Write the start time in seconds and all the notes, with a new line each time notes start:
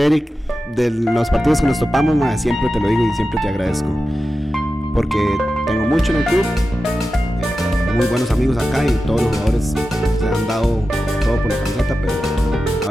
0.49 D5
1.07 F5
1.15 F5
1.22 F5
1.29 F5
1.33 A#1 D4 F4 A#4 F5
1.44 F5
1.53 F5
1.65 F5
1.94 G5
2.22 A5
2.51 A#5
2.59 A#5
2.67 A#5
2.74 A#5
2.81 A#5
2.88 A#5
2.96 A#5
3.03 A#5
3.10 A#5
3.19 A#5
3.37 A5
3.65 D2 D4 F#4 A4
4.54 C6
5.11 C6
5.19 C6
5.27 C6
5.33 C6
5.40 C5 C6
5.48 C6
5.56 C6
5.67 D5
5.77 D5
5.84 D5
5.91 D5
5.99 A#1 D5, kick, crash
6.07 D5
6.14 D5
6.26 A#1 D4 F4 A#4 F5, closed hi-hat
6.43 D4 F4 A#4, closed hi-hat
6.57 kick, cross-stick, closed hi-hat
6.72 A#1
6.85 D4 F4 A4 D#5, closed hi-hat
7.01 cross-stick, closed hi-hat
7.13 A#1 F5, kick, closed hi-hat
7.43 D4 F4 A#4 D5, closed hi-hat
7.52 D5
7.58 F2 D4 F4 A#4 D5, cross-stick, closed hi-hat
7.66 D5
7.72 D5, kick, closed hi-hat
7.80 D5
7.88 A1 D4 F4 A#4 D5
7.99 C5, closed hi-hat
8.17 cross-stick, closed hi-hat
8.30 D2, kick, closed hi-hat
8.59 D2 D4 F#4 A4, closed hi-hat
8.74 D4 F#4 A4, closed hi-hat
8.88 kick, cross-stick, closed hi-hat
9.05 D2
9.17 D4 F#4 A4, closed hi-hat
9.33 cross-stick, closed hi-hat
9.47 D2, kick, closed hi-hat
9.75 D4 F#4 A4, closed hi-hat
9.91 A1 D4 F#4 A4, cross-stick, closed hi-hat
10.03 A4, kick, closed hi-hat
10.20 A1 D4 F#4 A4
10.32 A#4, closed hi-hat
10.50 cross-stick, closed hi-hat
10.63 G1, kick, closed hi-hat
10.90 G1 D4 G4 A#4 D5, closed hi-hat
10.98 D5
11.07 D4 G4 A#4 D5, closed hi-hat
11.14 D5
11.22 D5, kick, cross-stick, closed hi-hat
11.30 D5
11.36 G1 D5
11.50 D4 G4 A#4 C5, closed hi-hat
11.65 cross-stick, closed hi-hat
11.79 G1 D5, kick, closed hi-hat
12.08 D4 G4 A#4, closed hi-hat
12.16 A#4
12.23 D2 D4 G4 A#4, cross-stick, closed hi-hat
12.30 A#4
12.38 A#4, kick, closed hi-hat
12.46 A#4
12.52 E1 D4 G4 A#4
12.66 A4, closed hi-hat
12.73 A4
12.81 A4, cross-stick, closed hi-hat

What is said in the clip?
Eric, de los partidos que nos topamos, siempre te lo digo y siempre te agradezco. Porque tengo mucho en el club, eh, muy buenos amigos acá y todos los jugadores se han dado todo por la camiseta, pero a